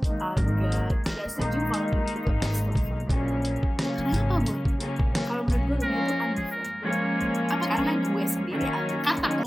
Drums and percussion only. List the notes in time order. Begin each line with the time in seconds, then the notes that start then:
0.03 kick, closed hi-hat
0.37 kick, closed hi-hat
0.72 closed hi-hat
0.90 kick
1.06 cross-stick, snare, closed hi-hat
1.42 closed hi-hat
1.74 closed hi-hat
1.93 kick
2.08 closed hi-hat
2.27 kick
2.42 cross-stick, snare, closed hi-hat
2.75 kick, closed hi-hat
3.09 kick, closed hi-hat
3.45 closed hi-hat
3.63 kick
3.79 cross-stick, snare, closed hi-hat
4.14 closed hi-hat
4.46 closed hi-hat
4.65 kick
4.80 closed hi-hat
4.99 kick
5.15 cross-stick, snare, closed hi-hat
5.48 kick, closed hi-hat